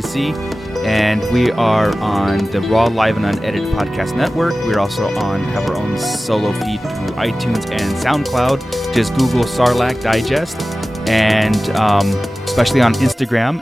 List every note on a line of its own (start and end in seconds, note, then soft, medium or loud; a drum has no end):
0.04 3.76 E2 medium
0.04 1.42 E3 medium
0.04 3.76 E3 medium
0.04 1.43 G3 medium
0.04 1.43 B3 medium
0.04 3.76 G4 medium
0.04 1.43 G4 medium
0.04 1.91 B4 medium
0.04 kick loud
0.52 kick loud
0.75 0.85 B4 medium
0.87 1.20 B4 medium
0.99 kick loud
1.22 1.30 B4 medium
1.34 1.42 B4 medium
1.45 1.89 E3 medium
1.45 1.90 G3 medium
1.45 1.90 B3 medium
1.45 1.90 G4 medium
1.45 kick loud
1.91 3.06 E3 medium
1.91 3.07 G3 medium
1.91 3.07 B3 medium
1.91 3.08 G4 medium
1.91 3.78 A4 medium
1.91 kick loud
2.28 2.61 G4 medium
2.39 kick loud
2.63 2.72 E4 medium
2.75 2.87 G4 medium
2.86 kick loud
3.09 3.77 E3 medium
3.09 3.77 G3 medium
3.09 3.77 B3 medium
3.09 3.78 B4 medium
3.33 kick loud
3.57 3.85 E4 medium
3.79 7.51 B2 medium
3.79 5.17 D3 medium
3.79 5.18 F#3 medium
3.79 7.51 F#3 medium
3.79 5.18 B3 medium
3.79 7.51 D4 medium
3.79 5.19 F#4 loud
3.79 7.51 B4 medium
3.79 kick loud
4.27 kick loud
4.50 4.60 B4 medium
4.62 4.95 B4 medium
4.74 kick loud
4.97 5.05 B4 medium
5.09 5.17 B4 medium
5.20 5.65 D3 medium
5.20 5.65 F#3 medium
5.20 5.65 B3 medium
5.20 5.65 F#4 medium
5.20 5.54 B4 medium
5.20 kick loud
5.56 5.68 D5 medium
5.66 6.81 D3 medium
5.66 6.82 F#3 medium
5.66 6.82 B3 medium
5.66 6.83 F#4 medium
5.66 kick loud
6.03 6.15 F#5 medium
6.14 kick loud
6.61 6.73 F#5 medium
6.61 kick loud
6.84 7.52 D3 medium
6.84 7.52 F#3 medium
6.84 7.52 B3 medium
6.84 7.53 B4 medium
6.84 7.20 E5 medium
7.08 kick loud
7.54 11.26 E2 medium
7.54 8.92 E3 medium
7.54 11.26 E3 medium
7.54 8.93 G3 medium
7.54 13.12 B3 medium
7.54 8.93 B3 medium
7.54 11.26 G4 medium
7.54 8.94 G4 loud
7.54 kick loud
7.54 closed hi-hat medium
7.67 closed hi-hat soft
7.79 open hi-hat medium
7.90 closed hi-hat soft
8.02 kick loud
8.02 closed hi-hat medium
8.14 closed hi-hat soft
8.25 8.35 B4 medium
8.25 open hi-hat loud
8.37 8.70 B4 medium
8.37 closed hi-hat soft
8.49 kick loud
8.49 closed hi-hat medium
8.61 closed hi-hat soft
8.72 8.80 B4 medium
8.72 open hi-hat loud
8.84 8.92 B4 medium
8.84 closed hi-hat soft
8.95 9.40 E3 medium
8.95 9.40 G3 medium
8.95 9.40 B3 medium
8.95 9.40 G4 medium
8.95 kick loud
8.95 closed hi-hat medium
9.08 closed hi-hat soft
9.19 open hi-hat loud
9.31 closed hi-hat soft
9.42 10.56 E3 medium
9.42 10.57 G3 medium
9.42 10.57 B3 medium
9.42 10.58 G4 medium
9.42 kick loud
9.42 closed hi-hat medium
9.54 closed hi-hat soft
9.66 open hi-hat loud
9.78 10.11 G4 medium
9.78 closed hi-hat soft
9.90 kick loud
9.90 closed hi-hat medium
10.01 closed hi-hat soft
10.13 10.22 E4 medium
10.13 open hi-hat loud
10.25 10.37 G4 medium
10.25 closed hi-hat soft
10.36 kick loud
10.36 closed hi-hat medium
10.48 closed hi-hat soft
10.59 11.27 E3 medium
10.59 11.27 G3 medium
10.59 11.28 B3 medium
10.59 11.28 B4 medium
10.59 open hi-hat medium
10.72 closed hi-hat soft
10.83 kick loud
10.83 closed hi-hat medium
10.95 closed hi-hat soft
11.07 11.35 E4 medium
11.07 open hi-hat loud
11.19 closed hi-hat soft
11.29 12.67 G2 medium
11.29 13.12 G2 medium
11.29 12.68 D3 medium
11.29 13.12 D3 medium
11.29 12.68 G3 medium
11.29 12.68 B3 medium
11.29 13.12 G4 medium
11.29 12.69 G4 loud
11.29 kick loud
11.29 closed hi-hat medium
11.42 closed hi-hat soft
11.54 open hi-hat medium
11.65 closed hi-hat soft
11.77 kick loud
11.77 closed hi-hat medium
11.89 closed hi-hat soft
12.00 12.10 B4 medium
12.00 open hi-hat loud
12.12 12.45 B4 medium
12.12 closed hi-hat soft
12.24 kick loud
12.24 closed hi-hat medium
12.36 closed hi-hat soft
12.47 12.55 B4 medium
12.47 open hi-hat medium
12.59 12.67 B4 medium
12.59 closed hi-hat soft
12.70 13.12 G2 medium
12.70 13.12 D3 medium
12.70 13.12 G3 medium
12.70 13.12 B3 medium
12.70 13.12 G4 medium
12.70 13.04 B4 medium
12.70 kick loud
12.70 closed hi-hat medium
12.82 closed hi-hat soft
12.94 open hi-hat medium
13.06 13.12 D5 medium
13.06 closed hi-hat soft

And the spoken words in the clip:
C and we are on the Raw Live and Unedited Podcast Network. We're also on have our own solo feed through iTunes and SoundCloud. Just Google Sarlacc Digest, and um, especially on Instagram